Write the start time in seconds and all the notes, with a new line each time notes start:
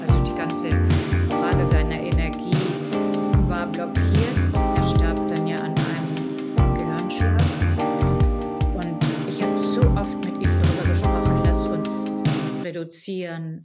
Already playing: G#3 C4 D#4 G4
0.08 F1 A#3 D4 F4 G4, kick, closed hi-hat
0.30 closed hi-hat
0.50 closed hi-hat
0.71 F2, closed hi-hat
0.90 snare, closed hi-hat
1.12 F2, closed hi-hat
1.29 A#3 D4 D#4 G4, closed hi-hat
1.52 F1, closed hi-hat
1.71 kick, closed hi-hat
1.93 closed hi-hat
2.12 kick, closed hi-hat
2.33 closed hi-hat
2.52 snare, closed hi-hat
2.74 closed hi-hat
2.92 G#3 C4 D4 G4, closed hi-hat
3.14 closed hi-hat
3.34 F1, kick, closed hi-hat
3.55 closed hi-hat
3.74 closed hi-hat
3.95 F2, snare, closed hi-hat
4.15 snare, closed hi-hat
4.36 F2, closed hi-hat
4.54 G#3 C4 D#4 G4, kick, closed hi-hat
4.76 F1, closed hi-hat
4.96 kick, closed hi-hat
5.17 closed hi-hat
5.36 closed hi-hat
5.58 closed hi-hat
5.77 snare, closed hi-hat
5.98 closed hi-hat
6.17 closed hi-hat
6.38 closed hi-hat
6.56 F1 A#3 D4 F4 G4, kick, closed hi-hat
6.79 closed hi-hat
6.99 closed hi-hat
7.20 F2, closed hi-hat
7.39 snare, closed hi-hat
7.60 F2, closed hi-hat
7.78 A#3 D4 D#4 G4, closed hi-hat
8.01 F1, closed hi-hat
8.20 kick, closed hi-hat
8.42 closed hi-hat
8.61 kick, closed hi-hat
8.82 closed hi-hat
9.01 snare, closed hi-hat
9.23 closed hi-hat
9.40 G#3 C4 D4 G4, closed hi-hat
9.63 closed hi-hat
9.82 F1, kick, closed hi-hat
10.04 closed hi-hat
10.23 closed hi-hat
10.44 F2, snare, closed hi-hat
10.64 snare, closed hi-hat
10.85 F2, closed hi-hat
11.02 G#3 C4 D#4 G4, kick, closed hi-hat
11.25 F1, closed hi-hat
11.45 kick, closed hi-hat
11.66 closed hi-hat
11.85 closed hi-hat
12.06 closed hi-hat
12.25 snare, closed hi-hat
12.46 closed hi-hat